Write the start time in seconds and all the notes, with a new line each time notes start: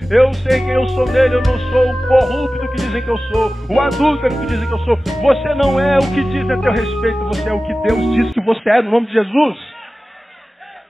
Already playing: F#1
0.32 snare
0.50 F#4, snare, closed hi-hat
0.88 open hi-hat
1.05 F1 D#3 G#3 C4 D5, kick, open hi-hat
1.45 C5, kick, ride
2.03 B4
2.20 C2, kick, open hi-hat
2.59 C5
2.78 snare, closed hi-hat
3.16 C5
3.34 A#1 G#4, kick, open hi-hat
3.72 G#3 C#4 F4 A#4
3.91 snare, closed hi-hat
4.29 D#3 G3 C#4 E4, open hi-hat
4.49 D#2, kick, open hi-hat
5.05 A#1 D#4, snare, closed hi-hat
5.62 G#1 F#3 C4, kick, open hi-hat
5.66 F#4
6.00 F#4, snare, ride
6.20 G1
6.63 G#4
6.76 C2, kick, open hi-hat
6.80 G#4
7.33 snare, closed hi-hat
7.38 D#4
7.70 C2
7.89 C2 A#3 D#4 F#4, kick, open hi-hat
7.95 F#4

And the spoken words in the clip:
Eu sei quem eu sou nele, eu não sou o corrupto que dizem que eu sou, o adúltero que dizem que eu sou. Você não é o que dizem a teu respeito, você é o que Deus diz que você é, no nome de Jesus.